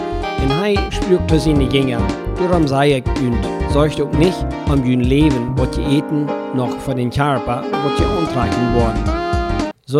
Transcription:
Already playing: grand piano F3 G#3 D#4 G4 G#4, tenor saxophone F4
0.12 fingered electric bass F1
0.21 string section D#4 G4 G#4, tenor saxophone G4, closed hi-hat
0.38 fingered electric bass G#1, kick, snare, closed hi-hat
0.48 tenor saxophone G#4, closed hi-hat
0.76 tenor saxophone G4, muted fingered electric bass stroke, kick, closed hi-hat
0.92 fingered electric bass F1, string section D#4 G4 G#4, closed hi-hat
1.02 tenor saxophone D#4, snare, closed hi-hat
1.19 fingered electric bass F2
1.29 grand piano F3 G#3 D#4 G#4, kick, open hi-hat
1.46 fingered electric bass G#1, tenor saxophone D4, closed hi-hat
1.56 fingered electric bass G1, grand piano F3 A#3 D4 G4, kick, closed hi-hat
1.82 muted fingered electric bass stroke, closed hi-hat
1.99 fingered electric bass G2, grand piano F3 A#3 D4 F#4, string section F4 G4 A#4, kick, closed hi-hat
2.06 grand piano G4, snare, closed hi-hat
2.10 muted fingered electric bass stroke
2.26 fingered electric bass G1
2.36 string section F4 G4 A#4, closed hi-hat
2.52 fingered electric bass A#1, kick, snare, closed hi-hat
2.63 closed hi-hat
2.90 muted fingered electric bass stroke, closed hi-hat
3.06 fingered electric bass G1, string section F4 G4 A#4, kick, closed hi-hat
3.16 snare, closed hi-hat
3.32 fingered electric bass G2, string section F4 G4 A#4, kick
3.43 grand piano F3 A#3 D4 G4, open hi-hat
3.59 fingered electric bass C#2, string section F4 G4 A#4, closed hi-hat
3.70 fingered electric bass C2, grand piano D#3 C4 D4 A#4, kick, closed hi-hat
3.97 muted fingered electric bass stroke, closed hi-hat
4.13 fingered electric bass C3, grand piano D#3 C4 D4 E4, string section D4 D#4 A#4, kick, closed hi-hat
4.20 grand piano F4, snare, closed hi-hat
4.24 muted fingered electric bass stroke
4.40 fingered electric bass C2
4.50 string section D4 D#4 A#4, closed hi-hat
4.67 fingered electric bass D#2, kick, snare, closed hi-hat
4.77 closed hi-hat
5.04 muted fingered electric bass stroke, kick, closed hi-hat
5.20 fingered electric bass C2, string section D4 D#4 A#4, closed hi-hat
5.31 snare, closed hi-hat
5.48 fingered electric bass C3
5.57 grand piano D#3 C4 D4 A#4, kick, open hi-hat
5.74 fingered electric bass B1, closed hi-hat
5.84 grand piano G#3 C4 D4 A#4
6.27 grand piano G#3 C4 D4 A#4, string section C4 D4 G#4
6.64 string section C4 D4 G#4
7.35 string section C4 D4 G#4
7.61 string section C4 D4 G#4
7.72 grand piano G#3 C4 D4 A#4, tenor saxophone G#4
7.88 string section C4 D4 G#4
7.98 fingered electric bass F1, grand piano F3 G#3 C4 D#4 G4, analog synth pad G#3 F5 G5 D#6, kick, closed hi-hat, crash, tambourine
8.25 tenor saxophone F4, muted fingered electric bass stroke, closed hi-hat, tambourine
8.41 fingered electric bass F2, grand piano F3 G#3 C4 D#4 G4, string section G#3 D#4 G4, closed hi-hat
8.52 muted fingered electric bass stroke, snare, closed hi-hat, tambourine
8.69 fingered electric bass F1
8.79 string section G#3 D#4 G4, kick, open hi-hat, tambourine
8.96 fingered electric bass G#1, snare, closed hi-hat
9.06 tenor saxophone F4, kick, closed hi-hat, tambourine
9.33 muted fingered electric bass stroke, kick, closed hi-hat, tambourine
9.49 fingered electric bass F1, string section G#3 D#4 G4, closed hi-hat
9.59 tenor saxophone D#4, snare, closed hi-hat, tambourine

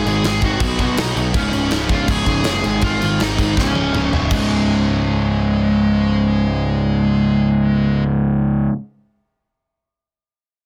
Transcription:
Already playing: lead electric guitar G#4
0.05 picked electric bass G#1, overdriven electric guitar G#2 D#3 G#3, crash
0.23 picked electric bass G#1, overdriven electric guitar G#2 D#3 G#3, lead electric guitar G#4, snare, crash
0.42 overdriven electric guitar G#2 D#3 G#3, lead electric guitar F#4, kick, crash
0.60 picked electric bass B1, overdriven electric guitar B2 F#3 B3, kick, crash
0.79 picked electric bass B1, overdriven electric guitar B2 F#3 B3, kick, crash
0.97 picked electric bass B1, overdriven electric guitar B2 F#3 B3, lead electric guitar D#4, snare, crash
1.15 picked electric bass B1, overdriven electric guitar B2 F#3 B3, crash
1.33 picked electric bass C#1, overdriven electric guitar C#2 G#2 C#3, lead electric guitar C#4, kick, crash
1.52 picked electric bass C#1, overdriven electric guitar C#2 G#2 C#3, crash
1.70 picked electric bass C#1, overdriven electric guitar C#2 G#2 C#3, snare, crash
1.89 picked electric bass C#1, overdriven electric guitar C#2 G#2 C#3, lead electric guitar F4, kick, crash
2.07 picked electric bass C#1, overdriven electric guitar C#2 G#2 C#3, lead electric guitar G#4, kick, crash
2.26 picked electric bass C#1, overdriven electric guitar C#2 G#2 C#3, kick, crash
2.44 picked electric bass F#1, overdriven electric guitar C#2 G#2 C#3, snare, crash
2.50 lead electric guitar G#4
2.64 picked electric bass G#1, overdriven electric guitar G#2 D#3 G#3, crash
2.81 picked electric bass G#1, overdriven electric guitar G#2 D#3 G#3, lead electric guitar F4, kick, crash
3.02 picked electric bass G#1, overdriven electric guitar G#2 D#3 G#3, crash
3.20 picked electric bass G#1, overdriven electric guitar G#2 D#3 G#3, lead electric guitar D#4, snare, crash
3.38 overdriven electric guitar G#2 D#3 G#3, kick, crash
3.57 picked electric bass C#1, overdriven electric guitar C#2 G#2 C#3, lead electric guitar C#4, kick, snare
3.74 picked electric bass C#1, overdriven electric guitar C#2 G#2 C#3, high tom
3.93 picked electric bass C#1, overdriven electric guitar C#2 G#2 C#3, mid tom
4.12 picked electric bass C#1, overdriven electric guitar C#2 G#2 C#3, floor tom
4.30 picked electric bass C#1, overdriven electric guitar C#2 G#2 C#3, lead electric guitar G#3, kick, crash

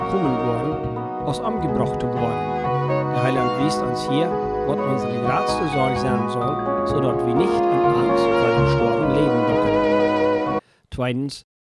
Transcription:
Already playing: string section F#3 C#4 D#4, hammered dulcimer A#3 C#4
0.00 hammered dulcimer F#4, violin A#4
0.23 upright bass A#1, hammered dulcimer D#4
0.71 upright bass A#2, hammered dulcimer F#4
0.83 upright bass A#2
0.96 hammered dulcimer B3
1.19 upright bass G#1, string section G#3 F#4 B4, french horn F#4
1.44 hammered dulcimer B3
1.56 upright bass D#2
1.68 upright bass G#2, hammered dulcimer G#4
1.80 upright bass F#1
1.92 upright bass G#1
2.16 upright bass D#2, hammered dulcimer B3, violin G#4
2.64 upright bass F#1, hammered dulcimer F#4, violin B4
2.88 hammered dulcimer D#4, violin C#5
3.14 violin D#5
3.35 upright bass B1, hammered dulcimer F#4, violin F5
3.58 upright bass G#2, hammered dulcimer B3
3.83 upright bass G#1
4.07 hammered dulcimer B3
4.31 upright bass G#1, hammered dulcimer G#4
4.42 upright bass G#1
4.66 upright bass G#2
4.78 hammered dulcimer B3, violin C#5
5.02 violin D#5
5.24 upright bass G#1, hammered dulcimer F#4, violin D#5
5.48 upright bass G#1, hammered dulcimer D#4, violin G#5
5.72 violin F#5
5.94 upright bass G#2, hammered dulcimer F#4, violin G#5
6.06 upright bass G#2
6.18 hammered dulcimer B3
6.41 upright bass A#1, string section A#3 C#4, french horn F4, glockenspiel D#6
6.59 glockenspiel G#6
6.65 hammered dulcimer C#4
6.77 upright bass F2
6.89 upright bass A#2, hammered dulcimer G#4
7.01 upright bass G#1
7.13 upright bass A#1
7.36 upright bass F2, hammered dulcimer A#3, violin A#4
7.60 violin G#4
7.83 upright bass G#1, hammered dulcimer F4, violin A#4
8.08 hammered dulcimer C#4
8.31 glockenspiel F6
8.55 upright bass C#2, hammered dulcimer F4
8.78 upright bass A#2, hammered dulcimer A#3
9.02 upright bass G#1, french horn D#4, string section F#4 B4, violin B4
9.27 hammered dulcimer B3
9.50 upright bass G#1, hammered dulcimer G#4
9.62 upright bass G#1
9.86 upright bass G#2
9.98 hammered dulcimer B3
10.46 upright bass G#1, hammered dulcimer F#4

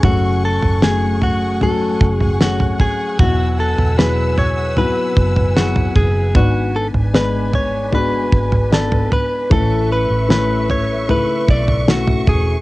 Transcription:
Already playing: string section C#6
0.03 fingered electric bass F#1, upright piano C#3 F#3 A3 C#4 A4, string section A3 F#5 G#5, clean electric guitar F#4, kick, floor tom
0.45 clean electric guitar A4
0.63 fingered electric bass F#1, floor tom
0.83 upright piano F#3 A3 C#4 G#4, clean electric guitar G#4, snare
1.22 clean electric guitar F#4, floor tom
1.61 upright piano F#3 A3 C#4 F#4, clean electric guitar A4, floor tom
2.01 fingered electric bass F#1, kick
2.14 clean electric guitar G#4
2.21 floor tom
2.40 upright piano F#3 A3 C#4 G#4, clean electric guitar F#4, snare
2.60 floor tom
2.80 clean electric guitar G#4, kick, floor tom
3.19 fingered electric bass E1, upright piano B2 F#3 B3 E4 F#4, clean electric guitar F#4, string section B4 E6, kick, floor tom
3.60 clean electric guitar A4
3.78 fingered electric bass E1, floor tom
3.98 upright piano F#3 B3 E4 G#4, clean electric guitar B4, snare
4.38 clean electric guitar C#5, floor tom
4.77 upright piano F#3 B3 E4 F#4, clean electric guitar B4, floor tom
5.17 fingered electric bass F#1, kick
5.36 floor tom
5.56 upright piano F#3 B3 E4 G#4, clean electric guitar F#4, snare
5.76 floor tom
5.96 fingered electric bass F#1, clean electric guitar G#4, kick, floor tom
6.35 fingered electric bass G#1, upright piano G#2 B3 D4 B4, string section D4 B4 G#5, clean electric guitar F#4, kick, floor tom
6.76 clean electric guitar A4
6.94 fingered electric bass G#1, floor tom
7.13 upright piano G#3 B3 D4 B4, clean electric guitar B4, snare
7.53 clean electric guitar C#5, floor tom
7.92 upright piano G#3 B3 D4 F#4, clean electric guitar B4, floor tom
8.32 fingered electric bass G#1, kick
8.52 floor tom
8.71 upright piano B3 D4 D5, clean electric guitar A4, snare
8.92 floor tom
9.12 clean electric guitar B4, floor tom
9.50 fingered electric bass A1, upright piano A2 E3 A3 C#4 E4 B4, clean electric guitar A4, string section E5 C#6, kick, floor tom
9.92 clean electric guitar B4
10.10 fingered electric bass A1
10.29 upright piano A3 C#4 E4 B4, clean electric guitar B4, snare
10.70 clean electric guitar C#5, floor tom
11.08 upright piano C#3 A3 E4 B4, clean electric guitar B4, floor tom
11.48 fingered electric bass B1, clean electric guitar D5, kick
11.68 floor tom
11.88 upright piano A3 C#4 E4 F#4, clean electric guitar F#4, snare
12.07 floor tom
12.27 fingered electric bass E1, clean electric guitar G#4, kick, floor tom

